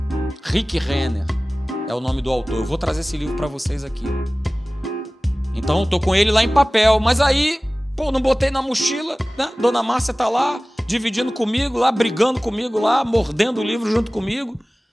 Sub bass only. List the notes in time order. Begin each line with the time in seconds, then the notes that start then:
0.10 C2
0.71 C2
0.90 D#2
1.30 C2
2.08 F1
2.48 G#1
2.88 G#1
3.08 G1
3.27 F1
3.87 F1
4.07 C2
4.46 G#1
5.24 C2
5.65 D#2
6.04 D#2
6.24 C#2
6.44 C2
6.83 C2
7.04 D#2
7.23 C2
7.62 G1
8.02 G1